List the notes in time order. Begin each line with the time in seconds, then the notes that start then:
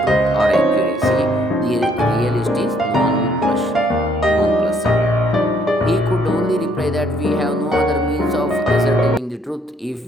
0.07 C#2 C5 D#5
0.40 D#5
0.53 F3 C4 C#4 D#4 C#5
1.02 G#1 C3 C5 D#5
1.50 F3 C4 C#4 D#4
1.82 G5
1.98 A#1 D3 D5 G#5
2.46 G#3 A#3 C4 D4
2.80 F5
2.94 F1 F2 D5 A#5
3.42 G#3 A#3 C4 D4 G#5
3.75 D5 F5
3.90 D#2
4.23 G4 D#5
4.38 F3 G3 D4 D#4
4.85 A#1 G4 D#5
5.33 F3 G3 D4 D#4 D5
5.67 G#4 D5
5.80 A#1
6.28 F#3 G#3 A#3 D4
6.77 F1
7.24 F#3 G#3 A#3 D4
7.72 D#2 A#4 C#5 F#5
8.19 F#3 G#3 C#4 D#4 F4
8.51 D#5
8.66 A#1 A#2 F#4 G#4 D#5
8.99 C#5
9.13 A#4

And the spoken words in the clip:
truth or accuracy, the realist is nonplussed. nonplussed. He could only reply that we have no other means of ascertaining the truth if